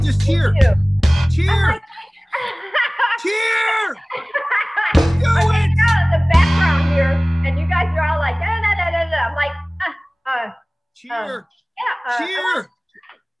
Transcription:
0, 0, Header, 1, 3, 480
1, 0, Start_track
1, 0, Key_signature, 1, "minor"
1, 0, Tempo, 846262
1, 586, Time_signature, 12, 3, 24, 8
1, 1554, Tempo, 881057
1, 2514, Tempo, 923077
1, 3474, Tempo, 947867
1, 6086, End_track
2, 0, Start_track
2, 0, Title_t, "Fingered electric bass"
2, 0, Program_c, 0, 33
2, 0, Note_on_c, 0, 31, 80
2, 566, Note_off_c, 0, 31, 0
2, 583, Note_on_c, 0, 28, 65
2, 957, Note_off_c, 0, 28, 0
2, 2744, Note_on_c, 0, 29, 79
2, 3449, Note_off_c, 0, 29, 0
2, 3469, Note_on_c, 0, 40, 75
2, 5209, Note_off_c, 0, 40, 0
2, 6086, End_track
3, 0, Start_track
3, 0, Title_t, "Drums"
3, 112, Note_on_c, 9, 42, 57
3, 169, Note_off_c, 9, 42, 0
3, 348, Note_on_c, 9, 36, 79
3, 351, Note_on_c, 9, 42, 64
3, 405, Note_off_c, 9, 36, 0
3, 407, Note_off_c, 9, 42, 0
3, 585, Note_on_c, 9, 42, 77
3, 585, Note_on_c, 9, 49, 75
3, 586, Note_on_c, 9, 36, 98
3, 642, Note_off_c, 9, 42, 0
3, 642, Note_off_c, 9, 49, 0
3, 643, Note_off_c, 9, 36, 0
3, 2747, Note_on_c, 9, 36, 86
3, 2748, Note_on_c, 9, 42, 75
3, 2758, Note_on_c, 9, 38, 100
3, 2799, Note_off_c, 9, 36, 0
3, 2800, Note_off_c, 9, 42, 0
3, 2810, Note_off_c, 9, 38, 0
3, 2987, Note_on_c, 9, 42, 52
3, 3039, Note_off_c, 9, 42, 0
3, 3229, Note_on_c, 9, 42, 64
3, 3281, Note_off_c, 9, 42, 0
3, 3471, Note_on_c, 9, 36, 91
3, 3474, Note_on_c, 9, 49, 73
3, 3522, Note_off_c, 9, 36, 0
3, 3524, Note_off_c, 9, 49, 0
3, 6086, End_track
0, 0, End_of_file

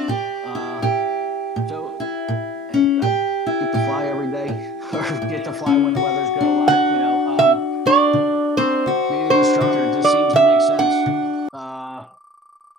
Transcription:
0, 0, Header, 1, 3, 480
1, 0, Start_track
1, 0, Tempo, 730816
1, 72, Time_signature, 4, 2, 24, 8
1, 7544, End_track
2, 0, Start_track
2, 0, Title_t, "Resonator guitar played with a steel bar"
2, 0, Program_c, 0, 25
2, 0, Note_on_c, 0, 76, 82
2, 27, Note_off_c, 0, 76, 0
2, 27, Note_on_c, 0, 74, 82
2, 332, Note_off_c, 0, 74, 0
2, 4386, Note_on_c, 0, 78, 96
2, 4850, Note_off_c, 0, 78, 0
2, 4852, Note_on_c, 0, 76, 93
2, 4932, Note_off_c, 0, 76, 0
2, 5167, Note_on_c, 0, 74, 89
2, 5628, Note_off_c, 0, 74, 0
2, 5630, Note_on_c, 0, 72, 82
2, 6102, Note_off_c, 0, 72, 0
2, 6110, Note_on_c, 0, 72, 81
2, 6595, Note_off_c, 0, 72, 0
2, 6597, Note_on_c, 0, 74, 78
2, 6776, Note_off_c, 0, 74, 0
2, 6803, Note_on_c, 0, 76, 89
2, 7083, Note_off_c, 0, 76, 0
2, 7086, Note_on_c, 0, 78, 86
2, 7544, Note_off_c, 0, 78, 0
2, 7544, End_track
3, 0, Start_track
3, 0, Title_t, "Steel-string acoustic guitar"
3, 0, Program_c, 1, 25
3, 53, Note_on_c, 1, 45, 72
3, 61, Note_on_c, 1, 67, 67
3, 361, Note_on_c, 1, 64, 58
3, 502, Note_off_c, 1, 45, 0
3, 541, Note_off_c, 1, 67, 0
3, 541, Note_on_c, 1, 45, 74
3, 543, Note_on_c, 1, 67, 66
3, 986, Note_off_c, 1, 45, 0
3, 1025, Note_on_c, 1, 45, 74
3, 1305, Note_off_c, 1, 64, 0
3, 1313, Note_on_c, 1, 64, 59
3, 1467, Note_off_c, 1, 45, 0
3, 1500, Note_on_c, 1, 45, 70
3, 1797, Note_on_c, 1, 61, 58
3, 1944, Note_off_c, 1, 45, 0
3, 1958, Note_off_c, 1, 67, 0
3, 1961, Note_off_c, 1, 64, 0
3, 1964, Note_off_c, 1, 61, 0
3, 1982, Note_on_c, 1, 45, 73
3, 1985, Note_on_c, 1, 67, 66
3, 2276, Note_on_c, 1, 64, 57
3, 2425, Note_off_c, 1, 45, 0
3, 2453, Note_off_c, 1, 67, 0
3, 2457, Note_on_c, 1, 45, 72
3, 2461, Note_on_c, 1, 67, 65
3, 2902, Note_off_c, 1, 45, 0
3, 2944, Note_on_c, 1, 45, 71
3, 3230, Note_off_c, 1, 64, 0
3, 3238, Note_on_c, 1, 64, 57
3, 3385, Note_off_c, 1, 45, 0
3, 3427, Note_on_c, 1, 45, 65
3, 3719, Note_on_c, 1, 61, 58
3, 3867, Note_off_c, 1, 45, 0
3, 3878, Note_off_c, 1, 67, 0
3, 3883, Note_off_c, 1, 64, 0
3, 3884, Note_off_c, 1, 61, 0
3, 3907, Note_on_c, 1, 50, 69
3, 3917, Note_on_c, 1, 66, 61
3, 4207, Note_on_c, 1, 62, 53
3, 4347, Note_off_c, 1, 50, 0
3, 4387, Note_on_c, 1, 50, 70
3, 4398, Note_off_c, 1, 66, 0
3, 4401, Note_on_c, 1, 66, 62
3, 4827, Note_off_c, 1, 50, 0
3, 4855, Note_on_c, 1, 50, 70
3, 5152, Note_off_c, 1, 62, 0
3, 5160, Note_on_c, 1, 62, 55
3, 5302, Note_off_c, 1, 50, 0
3, 5342, Note_on_c, 1, 50, 68
3, 5636, Note_on_c, 1, 60, 58
3, 5786, Note_off_c, 1, 50, 0
3, 5804, Note_off_c, 1, 60, 0
3, 5807, Note_off_c, 1, 62, 0
3, 5819, Note_on_c, 1, 50, 70
3, 5820, Note_off_c, 1, 66, 0
3, 5828, Note_on_c, 1, 66, 64
3, 6114, Note_on_c, 1, 62, 54
3, 6266, Note_off_c, 1, 50, 0
3, 6306, Note_off_c, 1, 66, 0
3, 6309, Note_on_c, 1, 50, 72
3, 6313, Note_on_c, 1, 66, 61
3, 6751, Note_off_c, 1, 50, 0
3, 6786, Note_on_c, 1, 50, 74
3, 7078, Note_off_c, 1, 62, 0
3, 7087, Note_on_c, 1, 62, 56
3, 7231, Note_off_c, 1, 50, 0
3, 7264, Note_on_c, 1, 50, 68
3, 7544, Note_off_c, 1, 50, 0
3, 7544, Note_off_c, 1, 62, 0
3, 7544, Note_off_c, 1, 66, 0
3, 7544, End_track
0, 0, End_of_file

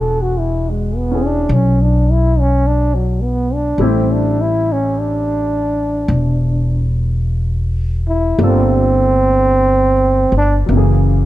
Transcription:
0, 0, Header, 1, 4, 480
1, 0, Start_track
1, 0, Tempo, 1149425
1, 1581, Time_signature, 4, 2, 24, 8
1, 4701, End_track
2, 0, Start_track
2, 0, Title_t, "Trombone"
2, 0, Program_c, 0, 57
2, 0, Note_on_c, 0, 69, 85
2, 91, Note_on_c, 0, 66, 76
2, 98, Note_off_c, 0, 69, 0
2, 162, Note_on_c, 0, 64, 73
2, 169, Note_off_c, 0, 66, 0
2, 292, Note_on_c, 0, 56, 66
2, 299, Note_off_c, 0, 64, 0
2, 403, Note_on_c, 0, 59, 90
2, 409, Note_off_c, 0, 56, 0
2, 524, Note_on_c, 0, 62, 96
2, 530, Note_off_c, 0, 59, 0
2, 642, Note_on_c, 0, 61, 80
2, 648, Note_off_c, 0, 62, 0
2, 761, Note_on_c, 0, 62, 72
2, 767, Note_off_c, 0, 61, 0
2, 885, Note_on_c, 0, 64, 92
2, 891, Note_off_c, 0, 62, 0
2, 1002, Note_on_c, 0, 61, 89
2, 1008, Note_off_c, 0, 64, 0
2, 1116, Note_on_c, 0, 62, 95
2, 1122, Note_off_c, 0, 61, 0
2, 1232, Note_on_c, 0, 54, 64
2, 1238, Note_off_c, 0, 62, 0
2, 1340, Note_on_c, 0, 59, 79
2, 1346, Note_off_c, 0, 54, 0
2, 1479, Note_on_c, 0, 62, 97
2, 1485, Note_off_c, 0, 59, 0
2, 1604, Note_on_c, 0, 60, 82
2, 1610, Note_off_c, 0, 62, 0
2, 1726, Note_on_c, 0, 62, 86
2, 1732, Note_off_c, 0, 60, 0
2, 1842, Note_on_c, 0, 64, 111
2, 1848, Note_off_c, 0, 62, 0
2, 1973, Note_on_c, 0, 61, 90
2, 1979, Note_off_c, 0, 64, 0
2, 2090, Note_on_c, 0, 62, 90
2, 2096, Note_off_c, 0, 61, 0
2, 2883, Note_off_c, 0, 62, 0
2, 3375, Note_on_c, 0, 64, 87
2, 3522, Note_on_c, 0, 60, 107
2, 3528, Note_off_c, 0, 64, 0
2, 4321, Note_off_c, 0, 60, 0
2, 4334, Note_on_c, 0, 62, 105
2, 4418, Note_off_c, 0, 62, 0
2, 4701, End_track
3, 0, Start_track
3, 0, Title_t, "Grand piano"
3, 0, Program_c, 1, 0
3, 0, Control_c, 1, 64, 127
3, 0, Note_on_c, 1, 56, 64
3, 0, Note_on_c, 1, 59, 53
3, 0, Note_on_c, 1, 62, 57
3, 0, Note_on_c, 1, 64, 49
3, 0, Note_on_c, 1, 66, 64
3, 464, Note_off_c, 1, 64, 0
3, 465, Note_on_c, 1, 61, 44
3, 471, Note_on_c, 1, 64, 41
3, 479, Note_on_c, 1, 68, 47
3, 1583, Note_off_c, 1, 61, 0
3, 1583, Note_off_c, 1, 64, 0
3, 1584, Note_on_c, 1, 55, 63
3, 1585, Note_off_c, 1, 56, 0
3, 1585, Note_off_c, 1, 59, 0
3, 1586, Note_off_c, 1, 62, 0
3, 1586, Control_c, 1, 64, 0
3, 1588, Note_off_c, 1, 66, 0
3, 1590, Note_off_c, 1, 68, 0
3, 1590, Note_on_c, 1, 57, 61
3, 1590, Note_on_c, 1, 64, 63
3, 1591, Note_on_c, 1, 60, 63
3, 1593, Note_on_c, 1, 67, 64
3, 1647, Control_c, 1, 64, 127
3, 3495, Note_off_c, 1, 55, 0
3, 3501, Note_on_c, 1, 55, 55
3, 3503, Note_on_c, 1, 58, 54
3, 3505, Note_off_c, 1, 57, 0
3, 3505, Note_off_c, 1, 60, 0
3, 3505, Note_off_c, 1, 64, 0
3, 3505, Control_c, 1, 64, 0
3, 3507, Note_off_c, 1, 67, 0
3, 3510, Note_on_c, 1, 62, 51
3, 3516, Note_on_c, 1, 65, 56
3, 3522, Note_on_c, 1, 69, 63
3, 3570, Control_c, 1, 64, 127
3, 4452, Note_on_c, 1, 54, 53
3, 4459, Note_off_c, 1, 58, 0
3, 4463, Note_off_c, 1, 55, 0
3, 4465, Note_on_c, 1, 58, 56
3, 4467, Note_off_c, 1, 62, 0
3, 4468, Control_c, 1, 64, 0
3, 4470, Note_off_c, 1, 65, 0
3, 4473, Note_off_c, 1, 69, 0
3, 4476, Note_on_c, 1, 49, 52
3, 4490, Note_on_c, 1, 52, 51
3, 4498, Note_on_c, 1, 68, 59
3, 4549, Control_c, 1, 64, 127
3, 4701, Note_off_c, 1, 49, 0
3, 4701, Note_off_c, 1, 52, 0
3, 4701, Note_off_c, 1, 54, 0
3, 4701, Note_off_c, 1, 58, 0
3, 4701, Note_off_c, 1, 68, 0
3, 4701, End_track
4, 0, Start_track
4, 0, Title_t, "Upright bass"
4, 0, Program_c, 2, 32
4, 0, Note_on_c, 2, 28, 85
4, 603, Note_off_c, 2, 28, 0
4, 623, Note_on_c, 2, 35, 87
4, 1565, Note_off_c, 2, 35, 0
4, 1578, Note_on_c, 2, 33, 81
4, 2522, Note_off_c, 2, 33, 0
4, 2540, Note_on_c, 2, 28, 93
4, 3483, Note_off_c, 2, 28, 0
4, 3501, Note_on_c, 2, 31, 92
4, 4294, Note_off_c, 2, 31, 0
4, 4309, Note_on_c, 2, 31, 76
4, 4451, Note_off_c, 2, 31, 0
4, 4463, Note_on_c, 2, 30, 94
4, 4701, Note_off_c, 2, 30, 0
4, 4701, End_track
0, 0, End_of_file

